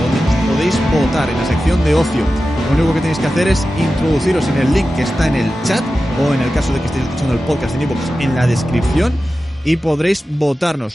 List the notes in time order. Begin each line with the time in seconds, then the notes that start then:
Already playing: E2 B2 E3
0.11 G#1 E2 B2 E3, snare, crash
0.25 A1 A2 E3 A3, kick, crash
0.40 A2 E3 A3, crash
0.56 A1 A2 E3 A3, crash
0.70 E1 A2 E3 A3, snare, crash
0.74 A3
0.86 A1 A2 E3 A3, kick, crash
1.02 E1 E2 B2 E3, kick, crash
1.18 E2 B2 E3, crash
1.33 E1 E2 B2 E3, snare
1.48 E1 E2 B2 E3, floor tom
1.64 D2 D3 A3 D4, kick, crash
1.78 D2 D3 A3 D4, open hi-hat
1.95 D2 D3 A3 D4, snare, open hi-hat
2.10 D3 A3 D4, open hi-hat
2.25 D2 D3 A3 D4, kick, open hi-hat
2.40 D2 D3 A3 D4, open hi-hat
2.55 F#1 D3 A3 D4, snare, open hi-hat
2.71 G1 G2 D3 G3, kick, open hi-hat
2.86 G1 G2 D3 G3, open hi-hat
3.01 G1 G2 D3 G3, open hi-hat
3.18 G1 G2 D3 G3, snare, open hi-hat
3.33 G1 G2 D3 G3, open hi-hat
3.48 G1 G2 D3 G3, kick, open hi-hat
3.63 G1 G2 D3 G3, open hi-hat
3.79 G1 G2 D3 G3, snare, open hi-hat
3.95 F#1 G2 D3 G3, kick, open hi-hat
4.10 E1 E2 B2 E3, kick, open hi-hat
4.24 E1 E2 B2 E3, open hi-hat
4.40 E1 E2 B2 E3, snare, open hi-hat
4.56 E2 B2 E3, open hi-hat
4.70 E1 E2 B2 E3, kick, open hi-hat
4.86 E1 E2 B2 E3, open hi-hat
5.02 G#1 E2 B2 E3, snare, open hi-hat
5.17 A1 A2 E3 A3, kick, open hi-hat
5.32 A1 A2 E3 A3, open hi-hat
5.47 A1 A2 E3 A3, open hi-hat
5.63 A1 A2 E3 A3, snare, open hi-hat
5.78 A1 A2 E3 A3, open hi-hat
5.93 A1 A2 E3 A3, kick, snare
6.08 A1 A2 E3 A3, snare
6.23 A1 A2 E3 A3, snare
6.38 D2 A2 E3 A3, snare
6.53 E1 E2 B2 E3, kick, crash
6.71 kick, crash
6.86 crash
7.01 kick, crash
7.17 crash
7.32 kick, crash
7.47 crash
7.63 kick, crash
7.79 crash
7.94 snare
8.08 high tom
8.24 high tom
8.40 mid tom
8.55 mid tom
8.71 floor tom
8.80 E1 E2 B2, kick, snare, crash
8.85 E3